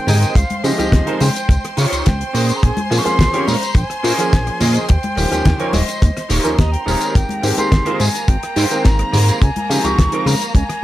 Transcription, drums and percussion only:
0.08 open hi-hat, tambourine, low conga
0.22 closed hi-hat, tambourine
0.35 kick, closed hi-hat, tambourine
0.50 closed hi-hat, high conga
0.64 open hi-hat, tambourine
0.79 closed hi-hat, tambourine, high conga
0.92 kick, snare, closed hi-hat, low conga
1.07 closed hi-hat
1.20 cross-stick, open hi-hat, tambourine, high conga
1.36 closed hi-hat, tambourine
1.49 kick, closed hi-hat, tambourine, high conga
1.65 cross-stick, snare, closed hi-hat
1.77 open hi-hat, tambourine
1.93 closed hi-hat, tambourine
2.06 kick, snare, closed hi-hat, tambourine
2.21 closed hi-hat
2.35 open hi-hat, tambourine
2.49 closed hi-hat, tambourine
2.63 kick, closed hi-hat, tambourine
2.77 closed hi-hat, high conga
2.92 open hi-hat, tambourine
3.06 closed hi-hat, tambourine, high conga
3.19 kick, snare, closed hi-hat, tambourine, low conga
3.34 closed hi-hat
3.48 open hi-hat, tambourine, high conga
3.63 closed hi-hat, tambourine
3.75 kick, closed hi-hat, tambourine
3.90 cross-stick, closed hi-hat
4.04 open hi-hat, tambourine
4.19 closed hi-hat, tambourine
4.33 kick, snare, closed hi-hat, tambourine
4.47 cross-stick, closed hi-hat
4.61 open hi-hat, tambourine, low conga
4.75 closed hi-hat, tambourine
4.89 kick, closed hi-hat
5.03 closed hi-hat, high conga
5.17 open hi-hat, tambourine
5.32 closed hi-hat, tambourine, high conga
5.45 kick, snare, closed hi-hat, low conga
5.60 closed hi-hat
5.73 cross-stick, open hi-hat, tambourine, high conga
5.89 closed hi-hat, tambourine
6.02 kick, closed hi-hat, tambourine, high conga
6.17 cross-stick, snare, closed hi-hat
6.30 open hi-hat, tambourine
6.45 closed hi-hat, tambourine
6.59 kick, snare, closed hi-hat, tambourine
6.74 closed hi-hat
6.88 open hi-hat, tambourine
7.01 closed hi-hat, tambourine
7.15 kick, closed hi-hat, tambourine
7.29 closed hi-hat, high conga
7.43 open hi-hat, tambourine
7.58 closed hi-hat, tambourine, high conga
7.72 kick, snare, closed hi-hat, tambourine, low conga
7.86 closed hi-hat
8.00 open hi-hat, tambourine, high conga
8.15 closed hi-hat, tambourine
8.28 kick, closed hi-hat
8.43 cross-stick, closed hi-hat
8.56 open hi-hat, tambourine
8.70 closed hi-hat, tambourine
8.85 kick, snare, closed hi-hat, tambourine
8.99 cross-stick, closed hi-hat
9.13 open hi-hat, tambourine, low conga
9.28 closed hi-hat, tambourine
9.42 kick, closed hi-hat, tambourine
9.56 closed hi-hat, high conga
9.71 open hi-hat, tambourine
9.84 closed hi-hat, tambourine, high conga
9.99 kick, snare, closed hi-hat, tambourine, low conga
10.12 closed hi-hat
10.27 cross-stick, open hi-hat, tambourine, high conga
10.41 closed hi-hat, tambourine
10.55 kick, closed hi-hat, tambourine, high conga
10.69 cross-stick, snare, closed hi-hat

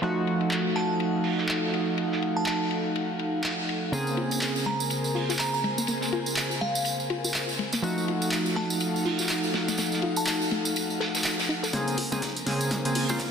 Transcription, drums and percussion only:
0.03 ride
0.27 ride
0.41 ride
0.51 clap
0.76 snare, ride
1.00 ride
1.24 open hi-hat
1.38 snare
1.49 clap, ride
1.74 ride
1.98 ride
2.12 snare
2.22 ride
2.46 clap, ride
2.71 ride
2.96 ride
3.19 ride
3.44 clap, ride
3.69 ride
3.93 ride, tambourine
4.07 tambourine
4.17 ride
4.31 ride, tambourine
4.41 clap, ride, tambourine
4.56 tambourine
4.66 snare, ride
4.80 tambourine
4.90 ride, tambourine
5.04 tambourine
5.16 open hi-hat
5.29 snare, tambourine
5.39 clap, ride, tambourine
5.54 tambourine
5.64 ride
5.78 tambourine
5.87 ride, tambourine
6.01 snare, tambourine
6.12 ride
6.26 tambourine
6.36 clap, ride, tambourine
6.51 tambourine
6.61 ride
6.75 tambourine
6.85 ride, tambourine
7.00 tambourine
7.10 ride
7.24 tambourine
7.34 clap, ride, tambourine
7.49 tambourine
7.59 ride
7.73 snare, tambourine
7.83 ride, tambourine
7.98 tambourine
8.08 ride
8.22 ride, tambourine
8.31 clap, ride, tambourine
8.46 tambourine
8.56 snare, ride
8.70 tambourine
8.80 ride, tambourine
8.96 tambourine
9.05 open hi-hat
9.19 snare, tambourine
9.29 clap, ride, tambourine
9.44 tambourine
9.54 snare, ride
9.68 snare, ride, tambourine
9.78 snare, ride, tambourine
9.92 snare, tambourine
10.02 ride
10.16 tambourine
10.27 clap, ride, tambourine
10.42 tambourine
10.51 ride
10.65 tambourine
10.76 ride, tambourine
10.90 tambourine
11.01 snare, ride
11.15 snare, ride, tambourine
11.24 snare, clap, ride, tambourine
11.39 snare, ride, tambourine
11.50 ride
11.63 snare, tambourine
11.73 kick, snare, closed hi-hat, ride, tambourine
11.87 closed hi-hat, tambourine
11.98 open hi-hat, ride
12.12 snare, ride, tambourine
12.22 kick, snare, closed hi-hat, ride, tambourine
12.37 closed hi-hat, tambourine
12.46 snare, open hi-hat, ride
12.61 closed hi-hat, tambourine
12.71 kick, snare, closed hi-hat, ride, tambourine
12.85 closed hi-hat, tambourine
12.95 open hi-hat
13.09 snare, closed hi-hat, tambourine
13.19 kick, snare, closed hi-hat, ride, tambourine

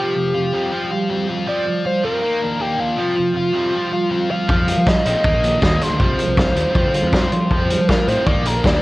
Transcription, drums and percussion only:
4.49 kick
4.68 closed hi-hat
4.87 kick, snare
5.05 closed hi-hat
5.24 kick
5.44 closed hi-hat
5.62 kick, snare
5.81 snare, closed hi-hat
6.00 kick
6.19 closed hi-hat
6.38 kick, snare
6.57 closed hi-hat
6.75 kick
6.94 closed hi-hat
7.13 kick, snare
7.32 closed hi-hat
7.51 kick
7.70 closed hi-hat
7.89 kick, snare
8.08 closed hi-hat
8.26 kick
8.45 closed hi-hat
8.64 kick, snare

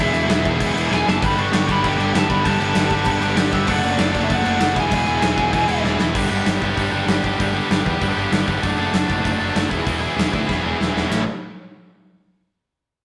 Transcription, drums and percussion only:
0.14 crash
0.29 snare, crash
0.45 kick, crash
0.60 kick, crash
0.77 crash
0.92 snare
1.08 snare
1.22 kick, crash
1.38 crash
1.53 snare, crash
1.69 kick, crash
1.84 kick, crash
2.00 crash
2.15 snare, crash
2.30 kick, crash
2.45 kick, crash
2.61 crash
2.75 snare, crash
2.90 kick, crash
3.05 kick, crash
3.22 crash
3.37 snare, crash
3.52 kick, crash
3.67 kick, crash
3.83 crash
3.98 snare, crash
4.15 kick, crash
4.30 kick, crash
4.45 crash
4.60 snare, crash
4.76 kick, crash
4.91 kick, crash
5.07 crash
5.22 snare, crash
5.38 kick, crash
5.53 kick, crash
5.68 crash
5.84 snare
5.99 snare
6.15 kick, crash
6.46 snare, open hi-hat
6.62 kick
6.77 kick, open hi-hat
7.08 snare, open hi-hat
7.24 kick
7.40 kick, open hi-hat
7.71 snare, open hi-hat
7.86 kick
8.01 kick, open hi-hat
8.32 snare, open hi-hat
8.48 kick
8.63 kick, open hi-hat
8.93 snare, open hi-hat
9.10 kick
9.25 kick, open hi-hat
9.56 snare, open hi-hat
9.71 kick
9.87 kick, open hi-hat
10.19 snare, open hi-hat
10.33 kick
10.49 kick, snare
10.81 snare
10.97 snare
11.11 snare, ride bell

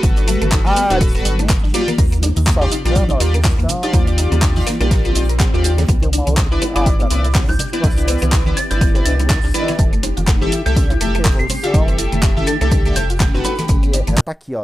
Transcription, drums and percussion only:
0.03 kick, closed hi-hat, high bongo, shaker
0.16 closed hi-hat, shaker
0.28 closed hi-hat, open hi-hat, shaker
0.42 closed hi-hat, high conga, shaker
0.52 kick, snare, clap, closed hi-hat, high bongo, shaker
0.65 high conga, shaker
0.76 closed hi-hat, open hi-hat, shaker
0.90 closed hi-hat, high bongo, shaker
1.01 kick, closed hi-hat, shaker
1.15 closed hi-hat, shaker
1.25 closed hi-hat, open hi-hat, shaker
1.39 closed hi-hat, high bongo, shaker
1.49 kick, snare, clap, closed hi-hat, shaker
1.64 snare, shaker
1.74 closed hi-hat, open hi-hat, high bongo, shaker
1.88 snare, closed hi-hat, high conga, shaker
1.98 kick, closed hi-hat, shaker
2.12 closed hi-hat, shaker
2.23 closed hi-hat, open hi-hat, high bongo, shaker
2.36 closed hi-hat, high conga, shaker
2.47 kick, snare, clap, closed hi-hat, shaker
2.62 high bongo, shaker
2.72 closed hi-hat, open hi-hat, shaker
2.85 closed hi-hat, shaker
2.95 kick, closed hi-hat, shaker
3.09 closed hi-hat, high bongo, shaker
3.20 closed hi-hat, open hi-hat, shaker
3.34 closed hi-hat, shaker
3.44 kick, snare, clap, closed hi-hat, open hi-hat, high bongo, shaker
3.59 closed hi-hat, shaker
3.69 closed hi-hat, open hi-hat, low conga, shaker
3.83 closed hi-hat, shaker
3.93 kick, closed hi-hat, high bongo, shaker
4.07 closed hi-hat, shaker
4.18 closed hi-hat, open hi-hat, shaker
4.32 closed hi-hat, high bongo, high conga, shaker
4.42 kick, snare, clap, closed hi-hat, shaker
4.56 closed hi-hat, high conga, shaker
4.67 snare, closed hi-hat, open hi-hat, shaker
4.81 closed hi-hat, high bongo, shaker
4.91 kick, snare, closed hi-hat, shaker
5.05 closed hi-hat, shaker
5.15 closed hi-hat, open hi-hat, high bongo, shaker
5.29 closed hi-hat, shaker
5.40 kick, snare, clap, closed hi-hat, shaker
5.53 snare, shaker
5.64 closed hi-hat, open hi-hat, high bongo, shaker
5.78 snare, closed hi-hat, high conga, shaker
5.88 kick, closed hi-hat, shaker
6.03 closed hi-hat, shaker
6.13 closed hi-hat, open hi-hat, high bongo, shaker
6.27 closed hi-hat, high conga, shaker
6.37 kick, snare, clap, closed hi-hat, shaker
6.52 shaker
6.62 closed hi-hat, open hi-hat, high bongo, shaker
6.76 closed hi-hat, shaker
6.86 kick, closed hi-hat, shaker
6.99 closed hi-hat, high bongo, shaker
7.11 closed hi-hat, open hi-hat, shaker
7.24 closed hi-hat, shaker
7.34 kick, snare, clap, closed hi-hat, open hi-hat, shaker
7.49 closed hi-hat, high bongo, shaker
7.59 closed hi-hat, open hi-hat, low conga, shaker
7.73 closed hi-hat, shaker
7.84 kick, closed hi-hat, high bongo, shaker
7.97 closed hi-hat, shaker
8.08 closed hi-hat, open hi-hat, shaker
8.22 closed hi-hat, high conga, shaker
8.32 kick, snare, clap, closed hi-hat, high bongo, shaker
8.46 high conga, shaker
8.57 closed hi-hat, open hi-hat, shaker
8.71 closed hi-hat, high bongo, shaker
8.81 kick, closed hi-hat, shaker
8.95 closed hi-hat, shaker
9.06 closed hi-hat, open hi-hat, shaker
9.20 closed hi-hat, high bongo, shaker
9.30 kick, snare, clap, closed hi-hat, shaker
9.44 snare, shaker
9.54 closed hi-hat, open hi-hat, high bongo, shaker
9.68 snare, closed hi-hat, high conga, shaker
9.79 kick, closed hi-hat, shaker
9.93 closed hi-hat, shaker
10.03 closed hi-hat, open hi-hat, high bongo, shaker
10.17 closed hi-hat, high conga, shaker
10.27 kick, snare, clap, closed hi-hat, shaker
10.42 high bongo, shaker
10.52 closed hi-hat, open hi-hat, shaker
10.66 closed hi-hat, shaker
10.76 kick, closed hi-hat, shaker
10.90 closed hi-hat, high bongo, shaker
11.01 closed hi-hat, open hi-hat, shaker
11.15 closed hi-hat, shaker
11.25 kick, snare, clap, closed hi-hat, open hi-hat, high bongo, shaker
11.39 closed hi-hat, shaker
11.50 closed hi-hat, open hi-hat, low conga, shaker
11.64 closed hi-hat, shaker
11.74 kick, closed hi-hat, high bongo, shaker
11.88 closed hi-hat, shaker
11.98 closed hi-hat, open hi-hat, shaker
12.12 closed hi-hat, high bongo, high conga, shaker
12.22 kick, snare, clap, closed hi-hat, shaker
12.37 high conga, shaker
12.47 closed hi-hat, open hi-hat, shaker
12.61 closed hi-hat, high bongo, shaker
12.71 kick, closed hi-hat, shaker
12.86 closed hi-hat, shaker
12.96 closed hi-hat, open hi-hat, high bongo, shaker
13.10 closed hi-hat, shaker
13.20 kick, snare, clap, closed hi-hat, shaker
13.34 snare, shaker
13.44 closed hi-hat, open hi-hat, high bongo, shaker
13.59 snare, closed hi-hat, high conga, shaker
13.68 kick, closed hi-hat, shaker
13.83 closed hi-hat, shaker
13.94 closed hi-hat, open hi-hat, high bongo, shaker
14.07 closed hi-hat, high conga, shaker
14.18 clap, closed hi-hat

